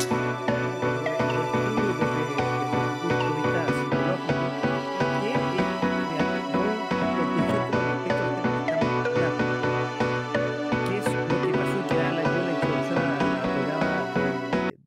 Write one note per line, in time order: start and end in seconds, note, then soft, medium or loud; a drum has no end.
0.00 0.11 C#4 medium
0.00 1.17 F#4 medium
0.00 1.34 E5 medium
0.00 11.54 B5 medium
0.00 closed hi-hat medium
0.00 cabasa medium
0.10 0.28 B2 medium
0.10 0.28 B3 medium
0.10 3.92 D4 medium
0.10 0.28 D4 medium
0.10 0.28 F#4 medium
0.10 0.28 A4 medium
0.10 3.88 B4 medium
0.10 0.28 B4 medium
0.10 1.99 A5 medium
0.10 3.88 D6 medium
0.48 0.63 B2 medium
0.48 0.63 B3 medium
0.48 0.63 D4 medium
0.48 0.63 F#4 medium
0.48 0.63 A4 medium
0.48 0.63 B4 loud
0.48 0.63 D5 medium
0.64 4.68 A4 medium
0.82 0.93 B2 medium
0.82 0.93 B3 medium
0.82 0.93 D4 medium
0.82 0.93 F#4 medium
0.82 0.93 A4 medium
0.82 0.93 B4 medium
1.06 1.23 E5 medium
1.19 1.34 B2 medium
1.19 1.34 B3 medium
1.19 1.34 D4 medium
1.19 1.34 F#4 medium
1.19 1.34 A4 medium
1.19 1.34 B4 loud
1.30 1.47 A5 medium
1.37 4.69 F#5 medium
1.53 1.65 B2 medium
1.53 1.65 B3 medium
1.53 1.65 D4 medium
1.53 1.65 F#4 medium
1.53 1.65 A4 medium
1.53 1.65 B4 medium
1.77 1.89 B2 medium
1.77 1.89 B3 medium
1.77 1.89 D4 medium
1.77 1.89 F#4 medium
1.77 1.89 A4 medium
1.77 1.89 B4 medium
2.01 2.18 B2 medium
2.01 2.18 B3 medium
2.01 2.18 D4 medium
2.01 2.18 F#4 medium
2.01 2.18 A4 medium
2.01 2.18 B4 medium
2.01 3.90 B5 medium
2.38 2.53 B2 medium
2.38 2.54 B3 medium
2.38 2.53 D4 medium
2.38 2.53 F#4 medium
2.38 2.54 A4 medium
2.38 2.54 B4 loud
2.38 3.04 F#5 medium
2.73 2.84 B2 medium
2.73 2.84 B3 medium
2.73 2.84 D4 medium
2.73 2.84 F#4 medium
2.73 2.84 A4 medium
2.73 2.84 B4 medium
3.10 3.25 B2 medium
3.10 3.25 B3 medium
3.10 3.25 D4 medium
3.10 3.25 F#4 medium
3.10 3.25 A4 medium
3.10 3.25 B4 loud
3.20 3.88 A5 medium
3.44 3.55 B2 medium
3.44 3.55 B3 medium
3.44 3.55 D4 medium
3.44 3.55 F#4 medium
3.44 3.55 A4 medium
3.44 3.55 B4 medium
3.68 3.79 C#3 medium
3.68 3.79 B3 medium
3.68 3.79 D4 medium
3.68 3.79 F#4 medium
3.68 3.79 A4 medium
3.68 3.79 B4 loud
3.92 4.09 C#3 medium
3.92 4.09 B3 medium
3.92 4.09 C#4 medium
3.92 7.73 C#4 medium
3.92 5.80 C#4 medium
3.92 4.09 E4 medium
3.92 4.09 G4 medium
3.92 5.80 G4 medium
3.92 4.09 B4 medium
3.92 7.69 E5 medium
3.92 7.69 B5 medium
4.29 4.44 C#3 medium
4.29 4.44 B3 medium
4.29 4.44 C#4 medium
4.29 4.44 E4 medium
4.29 4.44 G4 medium
4.29 4.44 B4 loud
4.34 5.82 G4 medium
4.61 4.74 C#3 medium
4.61 4.74 B3 medium
4.61 4.74 C#4 medium
4.61 4.74 E4 medium
4.61 4.74 G4 medium
4.61 4.74 B4 medium
4.61 9.26 E5 medium
5.00 5.15 C#3 medium
5.00 5.15 B3 medium
5.00 5.15 C#4 medium
5.00 5.15 E4 medium
5.00 5.15 G4 medium
5.00 5.15 B4 loud
5.35 5.46 C#3 medium
5.35 5.46 B3 medium
5.35 5.46 C#4 medium
5.35 5.46 E4 medium
5.35 5.46 G4 medium
5.35 5.46 B4 medium
5.58 5.70 F#3 medium
5.58 5.70 B3 medium
5.58 5.70 C#4 medium
5.58 5.70 E4 medium
5.58 5.70 G4 medium
5.58 5.70 B4 loud
5.82 5.99 F#3 medium
5.82 5.99 B3 medium
5.82 5.99 C#4 medium
5.82 5.99 E4 medium
5.82 7.71 F#4 medium
5.82 5.99 F#4 medium
5.82 5.99 B4 medium
6.15 9.26 F#4 medium
6.19 6.34 F#3 medium
6.19 6.34 B3 medium
6.19 6.34 C#4 medium
6.19 6.34 E4 medium
6.19 6.34 F#4 medium
6.19 6.34 B4 loud
6.54 6.65 F#3 medium
6.54 6.65 B3 medium
6.54 6.65 C#4 medium
6.54 6.65 E4 medium
6.54 6.65 F#4 medium
6.54 6.65 B4 medium
6.91 6.99 F#3 medium
6.91 6.99 B3 medium
6.91 6.99 C#4 medium
6.91 6.99 E4 medium
6.91 6.99 F#4 medium
6.91 6.99 B4 loud
7.01 7.35 F#3 medium
7.01 7.35 B3 medium
7.01 7.35 C#4 medium
7.01 7.35 E4 medium
7.01 7.35 F#4 medium
7.01 7.35 E5 medium
7.38 7.47 F#3 medium
7.38 7.47 B3 medium
7.38 7.47 C#4 medium
7.38 7.47 E4 medium
7.38 7.47 F#4 medium
7.38 7.47 C#5 medium
7.49 7.60 B2 medium
7.49 7.60 B3 medium
7.49 7.60 C#4 medium
7.49 7.60 E4 medium
7.49 7.60 F#4 medium
7.49 7.60 C#5 medium
7.72 7.90 B2 medium
7.72 11.50 B3 medium
7.72 7.90 B3 medium
7.72 11.54 D4 medium
7.72 7.90 D4 medium
7.72 7.90 F#4 medium
7.72 11.50 A4 medium
7.72 7.90 A4 medium
7.72 7.90 B4 medium
7.72 11.50 D5 medium
7.82 12.30 A4 medium
8.10 8.25 B2 medium
8.10 8.25 B3 medium
8.10 8.25 D4 medium
8.10 8.25 F#4 medium
8.10 8.25 A4 medium
8.10 8.25 B4 loud
8.10 8.25 D5 medium
8.31 12.30 F#5 medium
8.44 8.55 B2 medium
8.44 8.55 B3 medium
8.44 8.55 D4 medium
8.44 8.55 F#4 medium
8.44 8.55 A4 medium
8.44 8.55 B4 medium
8.68 8.85 E5 medium
8.81 8.96 B2 medium
8.81 8.96 B3 medium
8.81 8.96 D4 medium
8.81 8.96 F#4 medium
8.81 8.96 A4 medium
8.81 8.96 B4 loud
9.05 9.20 B4 medium
9.15 9.27 B2 medium
9.15 9.27 B3 medium
9.15 9.27 D4 medium
9.15 9.27 F#4 medium
9.15 9.27 A4 medium
9.15 9.27 B4 medium
9.39 9.51 B2 medium
9.39 9.51 B3 medium
9.39 9.51 D4 medium
9.39 9.51 F#4 medium
9.39 9.51 A4 medium
9.39 9.51 B4 medium
9.63 9.80 B2 medium
9.63 9.80 B3 medium
9.63 9.80 D4 medium
9.63 9.80 F#4 medium
9.63 9.80 A4 medium
9.63 9.80 B4 medium
10.00 10.15 B2 medium
10.00 10.15 B3 medium
10.00 10.15 D4 medium
10.00 10.15 F#4 medium
10.00 10.15 A4 medium
10.00 10.15 B4 loud
10.34 10.46 B2 medium
10.34 10.46 B3 medium
10.34 10.46 D4 medium
10.34 10.46 F#4 medium
10.34 10.46 A4 medium
10.34 10.46 B4 medium
10.34 10.51 D5 medium
10.72 10.87 B2 medium
10.72 10.87 B3 medium
10.72 10.87 D4 medium
10.72 10.87 F#4 medium
10.72 10.87 A4 medium
10.72 10.87 B4 loud
11.06 11.17 B2 medium
11.06 11.17 B3 medium
11.06 11.17 D4 medium
11.06 11.17 F#4 medium
11.06 11.17 A4 medium
11.06 11.23 B4 medium
11.06 11.17 B4 medium
11.30 11.41 C#3 medium
11.30 11.41 B3 medium
11.30 11.41 D4 medium
11.30 11.41 F#4 medium
11.30 11.41 A4 medium
11.30 11.41 B4 loud
11.43 11.59 F#4 medium
11.54 11.71 C#3 medium
11.54 11.71 B3 medium
11.54 11.71 C#4 medium
11.54 14.70 C#4 medium
11.54 13.42 C#4 medium
11.54 11.71 E4 medium
11.54 11.71 G4 medium
11.54 13.42 G4 medium
11.54 11.71 B4 medium
11.54 13.42 B4 medium
11.54 14.70 E5 medium
11.91 12.06 C#3 loud
11.91 12.06 B3 medium
11.91 12.06 C#4 medium
11.91 12.06 E4 medium
11.91 12.06 G4 medium
11.91 12.06 B4 loud
12.11 13.44 G4 medium
12.25 12.36 C#3 medium
12.25 12.36 B3 medium
12.25 12.36 C#4 medium
12.25 12.36 E4 medium
12.25 12.36 G4 medium
12.25 12.36 B4 medium
12.25 14.70 E5 medium
12.41 14.70 B5 medium
12.62 12.77 C#3 medium
12.62 12.77 B3 medium
12.62 12.77 C#4 medium
12.62 12.77 E4 medium
12.62 12.77 G4 medium
12.62 12.77 B4 medium
12.96 13.08 C#3 medium
12.96 13.08 B3 medium
12.96 13.08 C#4 medium
12.96 13.08 E4 medium
12.96 13.08 G4 medium
12.96 13.08 B4 medium
13.20 13.32 F#3 medium
13.20 13.31 B3 medium
13.20 13.31 C#4 medium
13.20 13.32 E4 medium
13.20 13.32 G4 medium
13.20 13.32 B4 loud
13.44 13.61 F#3 medium
13.44 13.61 B3 medium
13.44 13.61 C#4 medium
13.44 13.61 E4 medium
13.44 14.70 F#4 medium
13.44 13.61 F#4 medium
13.44 13.61 B4 medium
13.44 14.70 B5 medium
13.81 13.96 F#3 medium
13.81 13.96 B3 medium
13.81 13.96 C#4 medium
13.81 13.96 E4 medium
13.81 13.96 F#4 medium
13.81 13.96 B4 loud
14.15 14.27 F#3 medium
14.15 14.27 B3 medium
14.15 14.27 C#4 medium
14.15 14.27 E4 medium
14.15 14.27 F#4 medium
14.15 14.27 B4 medium
14.53 14.68 F#3 loud
14.53 14.68 B3 medium
14.53 14.68 C#4 medium
14.53 14.68 E4 medium
14.53 14.68 F#4 medium
14.53 14.68 B4 loud